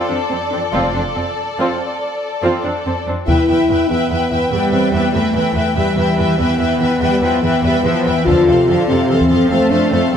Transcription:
0.00 3.03 A4 soft
0.00 3.03 D5 soft
0.09 0.17 F2 soft
0.09 0.18 C4 soft
0.09 0.17 D4 soft
0.30 0.38 F2 soft
0.30 0.39 C4 soft
0.52 0.60 F2 soft
0.52 0.61 C4 soft
0.52 0.61 D4 soft
0.72 0.92 F1 soft
0.72 0.82 F2 soft
0.72 0.92 C4 soft
0.72 0.92 F4 soft
0.95 1.03 F2 soft
0.95 1.03 C4 soft
0.95 1.03 D4 soft
1.15 1.23 F2 soft
1.15 1.25 C4 soft
1.58 1.66 F2 soft
1.58 1.78 C4 soft
1.58 1.78 F4 soft
2.42 2.50 F2 soft
2.42 2.63 C4 soft
2.42 2.63 F4 soft
2.63 2.71 F2 soft
2.63 2.73 C4 soft
2.63 2.73 D4 soft
2.85 2.93 F2 soft
2.85 2.95 C4 soft
3.07 3.15 F2 soft
3.07 3.16 C4 soft
3.07 3.16 D4 soft
3.27 3.35 E2 soft
3.27 3.86 E4 medium
3.27 3.48 B4 soft
3.27 3.47 E5 soft
3.27 3.48 G5 soft
3.27 taiko soft
3.48 3.56 E2 soft
3.48 3.69 B4 soft
3.48 3.69 E5 soft
3.48 3.69 G5 soft
3.69 3.77 E2 soft
3.69 3.90 B4 soft
3.69 3.90 E5 soft
3.69 3.90 G5 soft
3.89 3.97 E2 soft
3.89 4.51 B3 medium
3.89 4.11 B4 soft
3.89 4.11 E5 soft
3.89 4.11 G5 soft
4.10 4.18 E2 soft
4.10 4.31 B4 soft
4.10 4.30 E5 soft
4.10 4.32 G5 soft
4.31 4.39 E2 soft
4.31 4.50 B4 soft
4.31 4.49 E5 soft
4.31 4.53 G5 soft
4.50 4.59 E2 soft
4.50 5.10 G3 soft
4.50 4.72 B3 medium
4.50 4.72 B4 soft
4.50 4.69 E5 soft
4.55 4.73 G5 soft
4.70 4.79 E2 soft
4.70 4.94 C4 medium
4.70 4.92 B4 soft
4.70 4.90 E5 soft
4.74 4.94 G5 soft
4.91 5.00 E2 soft
4.91 5.14 B3 medium
4.91 5.14 B4 soft
4.91 5.11 E5 soft
4.96 5.14 G5 soft
5.13 5.21 E2 soft
5.13 5.75 E3 soft
5.13 5.76 A3 medium
5.13 5.34 B4 soft
5.13 5.34 E5 soft
5.13 5.34 G5 soft
5.34 5.42 E2 soft
5.34 5.55 B4 soft
5.34 5.53 E5 soft
5.34 5.56 G5 soft
5.54 5.62 E2 soft
5.54 5.75 B4 soft
5.54 5.74 E5 soft
5.58 5.77 G5 soft
5.75 5.83 E2 soft
5.75 6.99 E3 soft
5.75 6.38 G3 medium
5.75 5.96 B4 soft
5.75 5.96 E5 soft
5.75 5.98 G5 soft
5.96 6.04 E2 soft
5.96 6.16 B4 soft
5.96 6.18 E5 soft
6.00 6.19 G5 soft
6.17 6.26 E2 soft
6.17 6.38 B4 soft
6.17 6.39 E5 soft
6.17 6.39 G5 soft
6.38 6.46 E2 soft
6.38 8.23 B3 medium
6.38 6.59 B4 soft
6.38 6.59 E5 soft
6.38 6.60 G5 soft
6.59 6.67 E2 soft
6.59 6.80 B4 soft
6.59 6.79 E5 soft
6.59 6.80 G5 soft
6.79 6.87 E2 soft
6.79 7.01 B4 soft
6.79 7.00 E5 soft
6.79 7.01 G5 soft
7.00 7.08 E2 soft
7.00 7.22 G3 soft
7.00 7.22 B4 soft
7.00 7.22 E5 soft
7.00 7.22 G5 soft
7.21 7.29 E2 soft
7.21 7.43 F3 soft
7.21 7.43 B4 soft
7.21 7.43 E5 soft
7.21 7.43 G5 soft
7.42 7.50 E2 soft
7.42 7.63 E3 soft
7.42 7.62 B4 soft
7.42 7.63 E5 soft
7.46 7.64 G5 soft
7.62 7.70 E2 soft
7.62 7.85 G3 soft
7.62 7.83 B4 soft
7.62 7.84 E5 soft
7.62 7.85 G5 soft
7.83 7.91 E2 soft
7.83 8.06 F3 soft
7.83 8.04 B4 soft
7.83 8.05 E5 soft
7.83 8.05 G5 soft
8.05 8.13 E2 soft
8.05 8.27 E3 soft
8.05 8.26 B4 soft
8.05 8.27 E5 soft
8.05 8.27 G5 soft
8.25 8.35 F2 medium
8.25 8.47 D3 soft
8.25 8.87 F4 medium
8.25 8.47 A4 soft
8.25 8.47 C5 soft
8.25 8.48 F5 soft
8.25 taiko soft
8.47 8.55 F2 soft
8.47 8.68 C3 soft
8.47 8.67 A4 soft
8.47 8.67 C5 soft
8.47 8.68 F5 soft
8.67 8.75 F2 soft
8.67 8.89 D3 soft
8.67 8.88 A4 soft
8.67 8.87 C5 soft
8.67 8.88 F5 soft
8.88 8.96 F2 soft
8.88 9.10 C3 soft
8.88 9.49 C4 medium
8.88 9.09 A4 soft
8.88 9.08 C5 soft
8.88 9.09 F5 soft
9.08 9.16 F2 soft
9.08 9.30 E3 soft
9.08 9.30 A4 soft
9.08 9.28 C5 soft
9.08 9.28 F5 soft
9.21 taiko soft
9.29 9.37 F2 soft
9.29 9.51 F3 soft
9.29 9.50 A4 soft
9.29 9.50 C5 soft
9.29 9.48 F5 soft
9.50 9.58 F2 medium
9.50 10.13 A3 medium
9.50 9.71 C4 medium
9.50 9.71 A4 soft
9.50 9.70 C5 soft
9.50 9.71 F5 soft
9.70 9.78 F2 soft
9.70 9.92 D4 medium
9.70 9.92 A4 soft
9.70 9.92 C5 soft
9.70 9.92 F5 soft
9.91 9.99 F2 soft
9.91 10.13 C4 medium
9.91 10.11 A4 soft
9.91 10.12 C5 soft
9.91 10.13 F5 soft
10.12 10.16 F2 medium
10.12 10.16 G3 medium
10.12 10.16 A4 soft

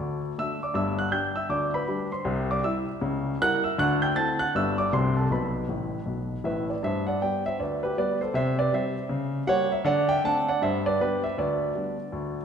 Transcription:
0.00 0.31 D2 medium
0.00 0.31 D3 medium
0.00 0.34 D5 medium
0.00 0.20 D6 medium
0.38 0.59 A3 soft
0.38 0.59 D4 soft
0.38 0.59 F#4 soft
0.38 0.60 E5 medium
0.38 0.58 E6 medium
0.63 0.76 D5 soft
0.63 0.74 D6 medium
0.74 1.07 G1 medium
0.74 1.07 G2 medium
0.74 0.98 E5 medium
0.74 0.95 E6 medium
0.99 1.13 F#5 medium
0.99 1.11 F#6 medium
1.11 1.32 G3 soft
1.11 1.33 D4 soft
1.11 1.33 G4 soft
1.11 1.35 G5 medium
1.11 1.32 G6 medium
1.36 1.50 E5 medium
1.36 1.48 E6 medium
1.49 1.82 D2 medium
1.49 1.82 D3 medium
1.49 1.73 D5 medium
1.49 1.70 D6 medium
1.74 2.10 B4 medium
1.74 2.07 B5 medium
1.88 2.09 G3 medium
1.88 2.09 D4 soft
1.88 2.09 G4 soft
2.12 2.48 C5 medium
2.12 2.44 C6 medium
2.25 2.58 C2 medium
2.25 2.58 C3 medium
2.51 2.65 D5 medium
2.51 2.63 D6 medium
2.64 2.85 G3 soft
2.64 2.85 E4 soft
2.64 2.85 G4 soft
2.64 3.37 E5 medium
2.64 3.29 E6 medium
3.01 3.34 C#2 medium
3.01 3.34 C#3 medium
3.41 3.62 G3 medium
3.41 3.62 E4 medium
3.41 3.63 A#4 medium
3.41 3.64 F#5 medium
3.41 3.61 F#6 loud
3.64 3.78 E5 medium
3.64 3.76 E6 medium
3.78 4.11 D2 medium
3.78 4.11 D3 medium
3.78 4.01 F#5 medium
3.78 3.99 F#6 loud
4.02 4.16 G5 medium
4.02 4.15 G6 medium
4.16 4.37 C4 medium
4.16 4.37 E4 soft
4.16 4.37 A4 medium
4.16 4.39 A5 medium
4.16 4.36 A6 loud
4.39 4.54 F#5 medium
4.39 4.52 F#6 loud
4.55 4.87 G1 medium
4.55 4.87 G2 medium
4.55 4.76 B3 soft
4.55 4.76 D4 soft
4.55 4.77 G4 soft
4.55 4.78 E5 medium
4.55 4.75 E6 loud
4.78 4.93 D5 medium
4.78 4.91 D6 medium
4.92 5.25 C2 medium
4.92 5.25 C3 medium
4.92 5.13 A3 soft
4.92 5.14 D4 soft
4.92 5.15 F#4 soft
4.92 5.15 C5 medium
4.92 5.13 C6 medium
5.17 5.31 A4 medium
5.17 5.29 A5 medium
5.31 5.63 B1 medium
5.31 5.63 B2 medium
5.31 6.45 B4 medium
5.31 6.48 B5 medium
5.68 5.98 A1 medium
5.68 5.97 A2 medium
6.06 6.35 B1 soft
6.06 6.35 B2 medium
6.44 6.73 A1 medium
6.44 6.73 A2 medium
6.44 6.67 B4 medium
6.44 6.65 E5 medium
6.70 6.83 B4 soft
6.70 6.82 D5 medium
6.83 7.15 G2 medium
6.83 7.06 C5 medium
6.83 7.04 E5 medium
7.07 7.21 D5 medium
7.07 7.19 F#5 medium
7.21 7.42 G3 soft
7.21 7.42 B3 soft
7.21 7.43 G4 soft
7.21 7.44 D5 medium
7.21 7.41 G5 medium
7.46 7.59 C5 medium
7.46 7.58 E5 medium
7.59 7.91 D2 medium
7.59 7.82 B4 medium
7.59 7.79 D5 medium
7.83 7.97 G4 medium
7.83 7.95 B4 medium
7.97 8.18 G3 medium
7.97 8.19 B3 medium
7.97 8.19 G4 soft
7.97 8.20 B4 medium
7.97 8.17 D5 medium
8.21 8.35 A4 medium
8.21 8.33 C5 medium
8.34 8.67 C3 medium
8.34 8.57 C5 medium
8.34 8.55 E5 loud
8.59 8.73 B4 medium
8.59 8.71 D5 medium
8.73 8.94 G3 soft
8.73 8.94 C4 medium
8.73 8.94 G4 medium
8.73 9.46 C5 medium
8.73 9.38 E5 medium
9.09 9.42 C#3 medium
9.47 9.68 G3 medium
9.47 9.68 A#3 medium
9.47 9.69 G4 medium
9.47 9.71 C#5 loud
9.47 9.68 F#5 loud
9.72 9.86 C#5 medium
9.72 9.84 E5 medium
9.85 10.18 D3 loud
9.85 10.08 D5 medium
9.85 10.06 F#5 loud
10.09 10.24 E5 medium
10.09 10.22 G5 loud
10.24 10.45 A3 medium
10.24 10.45 C4 medium
10.24 10.46 D4 medium
10.24 10.47 F#5 medium
10.24 10.45 A5 loud
10.48 10.62 D5 medium
10.48 10.60 F#5 loud
10.62 10.94 G2 medium
10.62 10.85 C5 medium
10.62 10.82 E5 loud
10.86 11.00 B4 medium
10.86 10.98 D5 medium
11.00 11.21 G3 medium
11.00 11.21 B3 medium
11.00 11.22 D4 medium
11.00 11.23 G4 medium
11.00 11.21 B4 medium
11.24 11.38 C5 medium
11.24 11.36 E5 medium
11.38 11.70 D2 medium
11.38 12.44 B4 soft
11.38 12.35 D5 medium
11.75 11.96 G3 soft
11.75 11.96 B3 soft
11.75 11.96 D4 soft
12.12 12.44 D2 medium

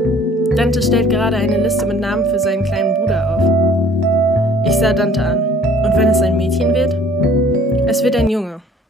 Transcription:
0.00 0.79 E3 medium
0.00 0.80 A3 soft
0.00 0.80 B3 medium
0.00 0.81 C4 medium
0.00 0.82 F#4 medium
0.00 0.53 A4 medium
0.05 0.17 C2 medium
0.51 0.78 D2 loud
0.51 1.12 B4 medium
0.81 1.79 G1 medium
0.81 3.34 G3 medium
0.81 3.35 A3 medium
0.81 3.35 B3 medium
0.81 3.36 D4 medium
0.86 0.92 F4 medium
0.93 3.40 F#4 medium
1.40 1.47 C#5 medium
1.49 2.11 D5 medium
1.79 2.32 A1 medium
2.12 2.42 D5 medium
2.43 2.67 D5 medium
2.43 muted fingered electric bass stroke soft
2.60 2.72 G1 medium
2.69 2.75 E5 medium
2.76 3.08 D5 medium
3.07 3.33 G1 medium
3.07 3.67 E5 medium
3.37 4.31 F#2 medium
3.37 4.63 F#3 medium
3.37 4.64 A3 medium
3.37 4.64 C4 medium
3.37 4.65 E4 medium
3.41 4.65 F#4 medium
4.03 4.69 E5 medium
4.36 4.62 A2 medium
4.65 4.93 B1 medium
4.65 5.93 D3 soft
4.65 5.91 D#3 medium
4.65 5.92 A3 medium
4.65 5.92 B3 soft
4.65 4.97 D5 medium
4.69 5.93 G4 medium
4.99 5.65 D#5 medium
4.99 muted fingered electric bass stroke soft
5.17 5.28 B1 medium
5.63 5.89 B1 medium
5.63 6.23 E5 medium
5.93 6.90 E2 loud
5.93 7.19 E3 medium
5.93 7.20 B3 medium
5.93 7.19 G4 medium
5.97 7.21 D4 medium
5.97 7.21 F#4 medium
6.61 7.25 D5 medium
6.90 7.17 F#2 medium
7.20 7.49 C#2 medium
7.20 8.27 D3 medium
7.20 8.27 G#3 medium
7.20 8.27 B3 medium
7.20 8.27 C#4 medium
7.20 7.56 B4 medium
7.24 8.27 F4 medium
7.54 8.20 C#5 medium
7.54 muted fingered electric bass stroke soft
7.71 7.84 B1 medium
8.18 8.27 C#2 medium
8.18 8.27 D#5 medium

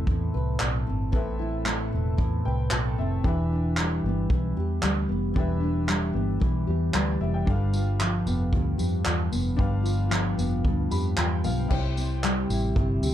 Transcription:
0.00 1.46 E3 medium
0.00 0.59 A3 medium
0.00 0.86 C4 medium
0.00 1.08 C4 medium
0.00 1.39 E4 medium
0.00 1.09 A4 medium
0.00 1.10 B4 medium
0.00 1.14 E5 medium
0.07 0.29 E2 loud
0.07 1.11 A2 medium
0.07 kick medium
0.34 0.56 C2 medium
0.34 2.45 B4 medium
0.60 0.83 B1 medium
0.60 1.64 A3 medium
0.60 clap loud
0.87 1.09 G1 medium
0.87 1.91 C4 medium
1.12 1.88 A1 medium
1.12 2.16 A2 medium
1.12 1.19 B3 medium
1.12 3.21 A4 medium
1.12 3.21 B4 medium
1.12 kick medium
1.16 3.23 C4 medium
1.16 2.97 E5 medium
1.39 3.52 E4 medium
1.65 2.71 A3 medium
1.65 clap medium
1.92 2.15 E1 medium
1.92 2.97 C4 medium
2.17 2.40 E2 medium
2.17 3.29 A2 medium
2.17 kick loud
2.45 2.68 C2 medium
2.45 4.56 B4 medium
2.45 2.70 G5 medium
2.71 2.94 B1 medium
2.71 3.30 A3 medium
2.71 2.97 A5 medium
2.71 clap loud
2.98 3.20 F1 medium
2.98 3.30 C4 medium
2.98 3.23 E5 medium
3.23 4.00 E1 medium
3.23 4.29 E3 medium
3.23 5.32 D4 medium
3.23 5.32 G4 medium
3.23 5.33 B4 medium
3.23 5.33 E5 medium
3.23 kick loud
3.52 5.60 D4 medium
3.77 4.82 G3 medium
3.77 clap medium
4.04 4.26 G1 medium
4.04 5.09 B3 medium
4.30 4.52 B1 medium
4.30 5.33 E3 medium
4.30 kick loud
4.57 4.79 E2 medium
4.57 6.67 G4 medium
4.82 5.05 D2 medium
4.82 5.86 G3 medium
4.82 clap loud
5.09 5.31 F1 medium
5.09 6.13 B3 medium
5.34 6.11 E1 loud
5.34 6.39 E3 medium
5.34 7.43 D4 medium
5.34 7.44 G4 medium
5.34 kick loud
5.38 6.93 B4 medium
5.38 6.93 E5 medium
5.60 7.73 D4 medium
5.87 6.93 G3 medium
5.87 clap medium
6.13 6.37 G1 medium
6.13 7.20 B3 medium
6.40 6.64 B1 medium
6.40 7.52 E3 medium
6.40 kick loud
6.67 6.90 E2 medium
6.67 7.76 G4 medium
6.93 7.16 D2 medium
6.93 7.76 G3 medium
6.93 7.20 B4 soft
6.93 7.20 D5 medium
6.93 clap loud
7.21 7.43 F1 medium
7.21 7.76 B3 medium
7.21 7.33 E5 medium
7.34 7.60 E5 soft
7.34 7.59 G5 medium
7.46 8.23 G1 loud
7.46 8.51 G2 medium
7.46 9.54 D4 medium
7.46 9.55 G4 medium
7.46 7.54 A4 medium
7.46 9.56 F5 medium
7.46 kick loud
7.55 9.58 B4 medium
7.73 9.82 F4 medium
7.73 tambourine medium
8.00 9.04 F3 medium
8.00 clap medium
8.26 8.48 F1 medium
8.26 9.31 B3 medium
8.26 tambourine medium
8.52 8.75 D2 loud
8.52 9.55 G2 medium
8.52 kick loud
8.78 9.02 F2 medium
8.78 10.90 G4 medium
8.78 tambourine medium
9.05 9.28 E2 medium
9.05 10.08 F3 medium
9.05 clap loud
9.32 9.54 F1 medium
9.32 10.36 B3 medium
9.32 tambourine medium
9.56 10.34 G1 loud
9.56 10.64 G2 medium
9.56 11.65 D4 medium
9.56 11.66 G4 medium
9.56 11.67 B4 medium
9.56 kick loud
9.61 11.43 F5 medium
9.83 11.75 F4 medium
9.83 tambourine medium
10.09 11.16 F3 medium
10.09 clap medium
10.38 10.60 F1 medium
10.38 11.43 B3 medium
10.38 tambourine medium
10.65 10.87 D2 loud
10.65 11.76 G2 medium
10.65 kick loud
10.91 11.13 F2 medium
10.91 13.03 G4 medium
10.91 11.16 B5 medium
10.91 tambourine medium
11.17 11.46 E2 medium
11.17 11.76 F3 medium
11.17 11.42 G5 medium
11.17 clap loud
11.44 11.66 B1 medium
11.44 11.76 B3 medium
11.44 11.69 F5 medium
11.44 tambourine medium
11.68 12.46 C2 loud
11.68 12.75 C3 medium
11.68 13.14 E4 medium
11.68 13.14 G4 medium
11.68 13.14 C5 medium
11.68 kick loud
11.68 crash medium
11.72 13.14 G5 medium
11.97 13.14 C4 medium
11.97 tambourine medium
12.23 13.14 G3 medium
12.23 clap medium
12.50 12.72 A1 medium
12.50 13.14 E4 medium
12.50 tambourine medium
12.76 12.98 G1 medium
12.76 13.14 C3 medium
12.76 kick loud
13.02 13.14 D2 medium
13.02 13.14 G4 medium
13.02 tambourine medium

